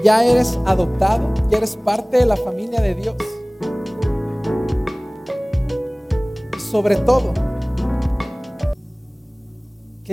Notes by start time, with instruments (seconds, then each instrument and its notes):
Already playing: felt piano B4
0.28 upright bass A#1, felt piano E3 G#3 B3, closed hi-hat
0.33 felt piano E4
0.53 closed hi-hat
0.69 upright bass B1, felt piano F#3 A3 B3 A4, kick, closed hi-hat
0.74 felt piano D4
1.11 felt piano F#3 G#3 B3, closed hi-hat
1.16 felt piano A3 E4
1.36 kick, closed hi-hat
1.54 cross-stick, closed hi-hat
1.93 closed hi-hat
2.20 upright bass A1, kick, closed hi-hat
2.36 felt piano B4, closed hi-hat
2.77 upright bass B1, kick, closed hi-hat
3.03 closed hi-hat
3.20 felt piano G#4, cross-stick, closed hi-hat
3.60 felt piano F#3 A3 B3 A4, closed hi-hat
3.65 felt piano D4
3.86 closed hi-hat
3.98 felt piano A4
4.02 upright bass A1, felt piano E3 G#3 B3 G#4, kick, closed hi-hat
4.07 felt piano C#4
4.44 felt piano E3 A3 B3 A4, closed hi-hat
4.49 felt piano C#4
4.69 kick, closed hi-hat
4.87 cross-stick, closed hi-hat
5.26 felt piano C#5, cross-stick, closed hi-hat
5.53 upright bass B1, kick, closed hi-hat
5.69 felt piano B4, closed hi-hat
6.10 upright bass A1, felt piano A4, kick, closed hi-hat
6.36 closed hi-hat
6.53 cross-stick, closed hi-hat
6.89 felt piano D5
6.94 upright bass A#1, felt piano E3 G#3 B3 C#5, closed hi-hat
6.99 felt piano C#4
7.19 closed hi-hat
7.35 upright bass B1, felt piano F#3 A3 B3 E5, kick, closed hi-hat
7.41 felt piano D4
7.62 closed hi-hat
7.78 felt piano F#3 A3 B3, closed hi-hat
7.83 felt piano C4
7.89 felt piano C#4
8.02 kick, closed hi-hat
8.20 cross-stick, closed hi-hat
8.44 closed hi-hat
8.59 felt piano D5, kick, closed hi-hat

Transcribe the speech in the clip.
ya eres adoptado, ya eres parte de la familia de Dios. Y sobre todo, que